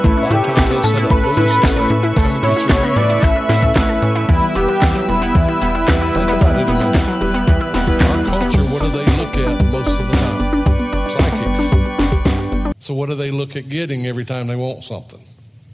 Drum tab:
CC |----------------|----------------|----------------|----------------|
HH |x-xxx-xxx-xxx-xx|xxxxx-xxx-xxx-xx|x-xxx-xxx-xxx-xx|xxxxxxxxxxxxxxxx|
CP |----x-------x---|----x---x---x---|----x-------x---|----x-------x---|
SD |----o-------o---|----o-----o-o---|----o-------o---|----o-----o-o---|
BD |o---o---o---o---|o---o---o--oo---|o---o---o---o---|o---o---o--oo---|

CC |x---------------|----------------|
HH |xxxxxxxxxxxxxxxx|xxxxxxxxxxxxxxxx|
CP |----------------|----------------|
SD |----o-------o---|----o-----o-o---|
BD |o---o---o---o---|o---o---o--oo---|